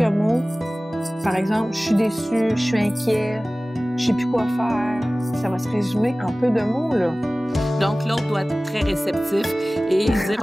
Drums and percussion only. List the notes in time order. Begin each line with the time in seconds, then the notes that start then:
7.55 kick, crash, shaker
7.71 shaker
8.02 shaker
8.18 cross-stick, shaker
8.34 shaker
8.49 shaker
8.65 shaker
8.81 kick, shaker
8.97 shaker
9.27 shaker
9.44 cross-stick, shaker
9.60 shaker
9.76 shaker
9.91 shaker
10.07 kick, shaker
10.22 shaker